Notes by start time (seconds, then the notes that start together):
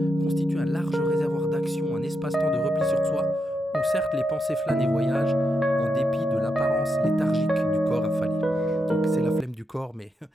Already playing: D#3 F#3 C#4 A#4
0.94 A#4
2.34 D#5
2.81 C#5
3.75 D#5
4.69 C#3 A#3 E4 E5
5.15 C#5
5.62 C#5
6.56 D#5
7.03 E3 G#3 D#4
7.50 C#5
8.43 B4
8.90 E3 G#3 D#4 A#4